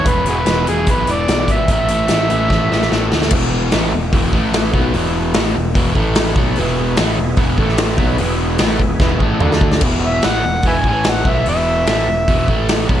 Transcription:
0.05 E1 E2 B2 E3 B4, kick, closed hi-hat
0.26 E1 E2 B2 E3 F#4 G#4 B4, closed hi-hat
0.45 E1 E2 B2 E3, snare, closed hi-hat
0.66 E1 E2 B2 E3 G#4, closed hi-hat
0.86 B1 E2 B2 E3, kick, closed hi-hat
0.91 B4
1.07 E1 E2 B2 E3, closed hi-hat
1.11 D5
1.27 B1 E2 B2 E3, snare, closed hi-hat
1.48 G#1 E2 B2 E3 E5, kick, closed hi-hat
1.68 A1 A2 E3 A3, kick, closed hi-hat
1.72 E5
1.88 A1 A2 E3 A3, closed hi-hat
2.08 A1 A2 E3 A3, snare, closed hi-hat
2.29 A1 A2 E3 A3, closed hi-hat
2.48 A1 A2 E3 A3, kick, snare
2.70 A1 A2 E3 A3, snare
2.82 snare
2.90 A1 A2 E3 A3, snare
3.11 D2 A2 E3 A3, snare
3.22 snare
3.31 E1 E2 B2 E3, kick, crash
3.71 A1 A2 E3 A3, snare, open hi-hat
3.92 E1 E2 B2
4.13 E1 E2 B2 E3, kick, open hi-hat
4.33 A1 A2 E3 A3, kick
4.53 snare, open hi-hat
4.74 B1 B2 F#3 B3, kick
4.92 E1 E2 B2 E3, open hi-hat
5.34 A1 A2 E3 A3, snare, open hi-hat
5.55 E1 E2 B2
5.74 E1 E2 B2 E3, kick, open hi-hat
5.94 A1 A2 E3 A3, kick
6.15 snare, open hi-hat
6.36 B1 B2 F#3 B3, kick
6.55 E1 E2 B2 E3 B3 E4 G#4, open hi-hat
6.97 A1 A2 E3 A3, snare, open hi-hat
7.18 E1 E2 B2
7.36 E1 E2 B2 E3, kick, open hi-hat
7.58 A1 A2 E3 A3 E4 A4, kick
7.69 snare
7.78 snare, open hi-hat
7.97 B1 B2 F#3 B3 E4 G#4, kick
8.18 E1 E2 B2 E3, open hi-hat
8.58 A1 A2 E3 A3, snare, open hi-hat
8.79 E1 E2 B2, kick
9.00 E1 E2 B2 E3, kick, snare
9.20 A1 A2 E3 A3, kick
9.40 D2 D3 A3 D4 A4, mid tom
9.52 snare
9.61 kick
9.72 snare
9.81 E1 E2 B2 E3, kick, crash
10.07 E5
10.22 A1 A2 E3 A3 F#5, snare, open hi-hat
10.45 E1 E2 B2
10.63 E1 E2 B2, kick, open hi-hat
10.67 E3 B4 E5 G#5
10.84 A1 A2 E3 A3, kick
10.89 G#5
11.04 snare, open hi-hat
11.09 F#5
11.25 B1 B2 F#3 B3 E5, kick
11.46 E1 E2 B2 E3 E5, open hi-hat
11.87 A1 A2 E3 A3, snare, open hi-hat
12.08 E1 E2 B2
12.28 E1 E2 B2 E3, kick, open hi-hat
12.48 A1 A2 E3 A3, kick
12.68 snare, open hi-hat
12.89 B1 B2 F#3 B3, kick

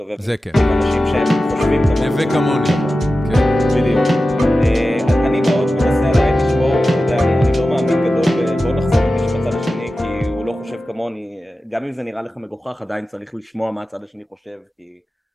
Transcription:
0.54 E1 D3 G3 A3 D4 F#4, kick, closed hi-hat, maracas, shaker
0.58 F#4
0.81 shaker
0.91 maracas, shaker
1.13 G3 A3 D4
1.17 F#4
1.26 closed hi-hat, shaker, maracas
1.30 finger snap, snare
1.49 muted fingered electric bass stroke, shaker
1.58 G1 G3 A3 D4, high woodblock, maracas, shaker
1.62 E4
1.84 kick, shaker
1.96 closed hi-hat, maracas, shaker
2.20 shaker
2.29 G3 A3 D4, maracas, shaker
2.33 F#4
2.65 snare, closed hi-hat, shaker, maracas
2.70 finger snap
2.89 shaker
3.01 G#1, maracas, shaker
3.34 A1 C3 B3 C4 D4 B4, kick, closed hi-hat, maracas, shaker
3.38 G4
3.60 shaker
3.70 maracas, shaker
3.92 B3 C4 D4
3.96 F#4
4.05 closed hi-hat, shaker, maracas
4.09 finger snap, snare
4.29 muted fingered electric bass stroke, shaker
4.38 G1 B3 C4 D4, high woodblock, maracas, shaker
4.42 E4
4.63 kick, shaker
4.75 closed hi-hat, maracas, shaker
4.99 shaker
5.08 B3 C4 D4, kick, maracas, shaker
5.12 G4
5.44 snare, closed hi-hat, shaker, maracas
5.48 finger snap
5.67 shaker
5.78 C#2 B3 C4 D4, maracas, shaker
5.82 G4
6.13 D2 F3 C4 E4 F4 E5, kick, closed hi-hat, maracas, shaker
6.17 G4
6.39 shaker
6.49 maracas, shaker
6.70 C4 E4 F4 A4
6.84 closed hi-hat, shaker, maracas
6.88 finger snap, snare
7.08 muted fingered electric bass stroke, shaker
7.17 F2 C4 E4 F4, high woodblock, maracas, shaker
7.21 G4
7.42 kick, shaker
7.54 closed hi-hat, maracas, shaker
7.78 shaker
7.87 C4 E4 F4, maracas, shaker
7.91 G4
8.23 snare, closed hi-hat, shaker, maracas
8.28 finger snap
8.47 shaker
8.58 F#1, maracas, shaker
8.92 G1 A#3 C4 F4 A4, kick, closed hi-hat, maracas, shaker
8.96 A4
9.18 shaker
9.28 maracas, shaker
9.50 A#3 C4 F4, shaker
9.54 A4
9.63 closed hi-hat, shaker, maracas
9.67 finger snap, snare
9.86 muted fingered electric bass stroke, shaker
9.97 F1 A#3 C4 F4 C5, maracas, shaker
10.21 kick, shaker
10.66 A#3 C4 F4
10.70 C5
11.35 A#3 C4 F4
11.39 A4

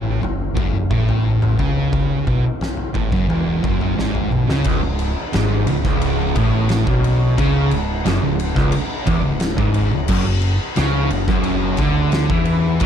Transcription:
Already playing: A1 A2
0.21 F#1 F#2, floor tom
0.55 F#1 F#2, kick, floor tom, mid tom
0.73 F#1 F#2
0.90 A1 A2, kick, mid tom
1.09 floor tom
1.42 floor tom, mid tom
1.59 C#2 C#3, kick, floor tom
1.93 kick, floor tom
2.26 B1 B2, kick, floor tom, mid tom
2.61 snare, floor tom
2.77 floor tom
2.94 A1 A2, kick, floor tom
3.12 F#1 F#2, kick
3.29 E1 E2, floor tom
3.64 F#1 F#2, kick, floor tom, mid tom
3.81 floor tom
3.98 G#1 G#2, snare
4.15 floor tom, mid tom
4.32 B1 B2, high tom
4.49 C#2 C#3, snare
4.64 C#1 C#2, kick, ride
4.82 C#1 C#2
4.99 ride
5.33 G#1 G#2, snare, ride
5.67 C#1 C#2, ride
5.85 C#1 C#2, kick, snare
6.01 ride
6.35 A1 A2, kick, ride
6.69 snare, ride
6.87 B1 B2, kick
7.04 ride
7.38 C#2 C#3, kick, ride
7.71 C#1 C#2, ride
8.04 F#1 F#2, snare, ride
8.21 C#1 C#2
8.40 ride
8.56 C#1 C#2, kick, snare
8.72 ride
9.06 E1 E2, kick, ride
9.23 C#1 C#2
9.40 snare, ride
9.58 G#1 G#2, kick
9.74 ride
9.92 C#1 C#2
10.08 F#1 F#2, kick, crash
10.25 F#1 F#2
10.42 ride
10.76 C#2 C#3, snare, ride
11.10 F#1 F#2, ride
11.27 F#1 F#2, kick, snare
11.44 ride
11.77 D2 D3, kick, ride
12.12 snare, ride
12.29 E2 E3, kick
12.45 ride
12.80 F#2 F#3, kick, ride

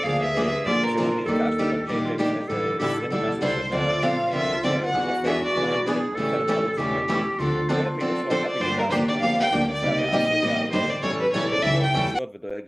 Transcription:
0.03 D2 D3 F3 A#3 D4 G#4 F5
0.22 E5
0.36 D3 F3 A#3 D4 G#4
0.65 A#2 D3 F3 A#3 D4 F4 G#4 D5
0.84 A#4
0.97 D3 F3 A#3 D4 G#4
1.26 D#2 D#3 G3 A#3 D4 G4 A4
1.58 D#3 G3 A#3 D4 G4
1.87 A#1 D#3 G3 A#3 D4 G4
2.05 F4
2.18 D#3 G3 A#3 D4 G4
2.48 A1 D3 G3 D4 E4 A4
2.78 A1 D3 G3 D4 E4 G4 A4
2.97 A4
3.10 A#1 D3 G3 D4 E4 A4
3.41 C2 D3 G3 D4 E4 A4 C5
3.70 D2 D3 F3 C4 D4 F4 A4
3.75 D5
4.02 A#1 D3 F3 C4 D4 A4 F5
4.33 C2 D3 F3 C4 D4 A4 E5
4.63 D2 D3 F3 C4 D4 A4 D5
4.84 F#5
4.93 E2 E3 B3 D4 F#4 G#4 B4
5.24 E3 B3 D4 G#4 B4 E5
5.45 D5
5.55 B1 E3 B3 D4 G#4 B4
5.86 E3 B3 D4 G#4 B4
6.15 A1 C#3 E3 A3 C#4 G4 A4
6.19 G3 E4 A4
6.48 C#3 E3 G3 A3 C#4 E4 G4 A4
6.77 E1 C#3 E3 G3 A3 C#4 E4 G4 A4
7.08 C#3 E3 G3 A3 C#4 E4 G4 A4
7.39 D2 D3 F3 C4 D4 F4 A4
7.69 D3 F3 C4 D4 A4
7.86 F4
8.00 D3 F3 C4 D4 A4
8.30 D3 F3 C4 D4 A4 C5
8.49 D5
8.60 G2 D3 F3 A#3 D4 G4 C5
8.79 A#4
8.90 D#2 D3 F3 A#3 D4 G4 C5
9.08 A#3 D4 G4 D5
9.20 F2 D3 F3 A#3 D4 G4 F5
9.39 G5, muted upright bass stroke
9.50 D2 D3 F3 A#3 D4 G4
9.71 D5
9.81 C2 C3 G3 A#3 D#4 G4
9.99 D#5
10.11 A#1 C3 G3 A#3 D#4 G4
10.30 A#3 D#4 G4
10.42 A1 C3 G3 A#3 D#4 G4
10.72 G1 C3 G3 A#3 D#4 G4 C5
10.90 D5
11.02 A1 E3 G3 C#4 E4 A4 C#5
11.21 B4
11.33 B1 E3 G3 C#4 E4 A4 C#5
11.49 A4 D5
11.54 C#4 E4
11.62 C#2 E3 G3 E5
11.66 C#4 E4 A4
11.83 G5
11.94 E2 E3 G3 C#4 E4 A4
12.13 F#5, muted upright bass stroke

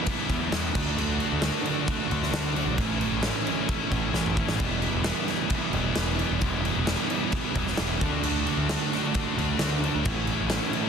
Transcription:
Already playing: E3 G3 B3 E4
0.04 E3 G3 B3 E4, kick, crash
0.28 E2 E3 G3 B3 E4, kick, crash
0.52 E2 E3 G3 B3 E4, snare, crash
0.73 D2 D3 A3 D4 F#4, kick, crash
0.96 D3 A3 D4 F#4, crash
1.18 A3 D4 F#4, crash
1.32 D2
1.40 D3 A3 D4 F#4, snare, crash
1.63 A3 D4 F#4, crash
1.86 D3 A3 D4 F#4, kick, crash
2.08 D2 D3 A3 D4 F#4, crash
2.23 snare
2.30 D2 D3 A3 D4 F#4, snare, crash
2.53 A3 D4 F#4, crash
2.66 B1
2.76 A1 A2 E3 A3 C#4 E4, kick, crash
3.00 A3 C#4 E4, crash
3.12 A1
3.22 A2 E3 A3 C#4 E4, snare, crash
3.45 A3 C#4 E4, crash
3.68 E3 A3 C#4 E4, kick, crash
3.91 A1 A2 E3 A3 C#4 E4, kick, crash
4.13 A1 A2 E3 A3 C#4 E4, snare
4.26 mid tom
4.37 A3 C#4 E4, kick
4.48 A1, snare
4.59 E1 E3 G3 B3 E4, kick, crash
4.82 G3 B3 E4, crash
4.93 E1
5.04 E3 G3 B3 E4, snare, crash
5.28 G3 B3 E4, snare, crash
5.50 E3 G3 B3, kick, crash
5.54 E4
5.73 E1 E3 G3 B3 E4, crash
5.96 E1 E3 G3 B3 E4, snare, crash
6.18 G3 B3 E4, crash
6.30 E1
6.41 E1 E3 G3 B3 E4, kick, crash
6.63 G3 B3 E4, crash
6.77 E1
6.87 E3 G3 B3 E4, snare, crash
7.07 G3 B3 E4, crash
7.31 E3 G3 B3 E4, kick, crash
7.54 E1 E3 G3 B3 E4, kick, crash
7.67 snare
7.77 E1 E3 G3 B3 E4, snare, crash
8.00 D2 D3 A3 D4 F#4, kick, crash
8.23 D3 A3 D4 F#4, crash
8.46 A3 D4 F#4, crash
8.57 D2
8.68 D3 A3 D4 F#4, snare, crash
8.91 A3 D4 F#4, snare, crash
9.13 D3 A3 D4 F#4, kick, crash
9.35 D2 D3 A3 D4 F#4, crash
9.59 D2 D3 A3 D4 F#4, snare, crash
9.82 A3 D4 F#4, crash
9.95 D2
10.04 A1 A2 E3 A3 C#4 E4, kick, crash
10.27 A3 C#4 E4, crash
10.41 A1
10.50 A2 E3 A3 C#4, snare, crash
10.54 E4
10.73 A3 C#4 E4, crash

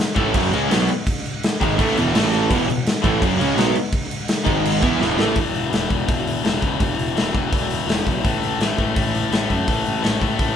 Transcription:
0.16 A1 A2 E3 A3, kick, crash
0.34 F#1 F#2 C#3 F#3, kick, crash
0.52 C#2 C#3 G#3 C#4, crash
0.70 B1 B2 F#3 B3, snare, crash
0.88 crash
1.07 kick, crash
1.26 crash
1.43 snare, crash
1.61 G#1 G#2 D#3 G#3, kick, crash
1.76 A1 A2 E3 A3, kick, crash
1.95 E2 B2 E3, crash
1.99 E1
2.14 A1 A2 E3 A3, snare, crash
2.33 crash
2.49 E1 E2 B2 E3, kick, crash
2.66 E2 B2, crash
2.71 E1
2.86 snare, crash
3.02 A1 A2 E3 A3, kick, crash
3.18 F#1 F#2 C#3 F#3, kick
3.23 F#2, crash
3.38 C#2 C#3 G#3 C#4, crash
3.55 B1 B2 F#3 B3, snare, crash
3.75 crash
3.92 kick, crash
4.11 crash
4.28 snare, crash
4.44 G#1 G#2 D#3 G#3, kick, crash
4.65 crash
4.82 E2 E3 B3 E4, kick, crash
4.99 E1 E2 B2 E3, snare
5.16 A1 A2 E3 A3, snare
5.35 E1 E2 B2 E3, kick, open hi-hat
5.54 E1, open hi-hat
5.69 E1 E2 B2 E3, open hi-hat
5.74 snare
5.89 E1 E2 B2 E3, kick, open hi-hat
6.06 E1 E2 B2 E3, kick, open hi-hat
6.27 open hi-hat
6.44 E1 E2 B2 E3, snare, open hi-hat
6.61 C#2 E2 B2 E3, kick, open hi-hat
6.79 E1 E2 B2 E3, kick, open hi-hat
6.99 E1, open hi-hat
7.15 E1 E2 B2 E3, snare, open hi-hat
7.32 E1 E2 B2 E3, kick, open hi-hat
7.51 E1 E2 B2 E3, kick, open hi-hat
7.71 open hi-hat
7.86 E1 E2 B2 E3, open hi-hat
7.90 snare
8.05 B1 E2 B2 E3, kick, open hi-hat
8.23 A1 A2 E3 A3, kick, open hi-hat
8.42 A1, open hi-hat
8.60 A1 A2 E3 A3, snare, open hi-hat
8.76 A1 A2 E3 A3, kick, open hi-hat
8.94 A1 A2 E3 A3, kick, open hi-hat
9.15 open hi-hat
9.31 A1 A2 E3 A3, snare, open hi-hat
9.49 F#2 A2 E3 A3, kick, open hi-hat
9.68 A1 A2 E3 A3, kick, open hi-hat
9.86 A1, open hi-hat
10.02 A2 E3 A3, snare, open hi-hat
10.06 A1
10.20 A1 A2 E3 A3, kick, open hi-hat
10.37 A1 A2 E3 A3, kick, open hi-hat

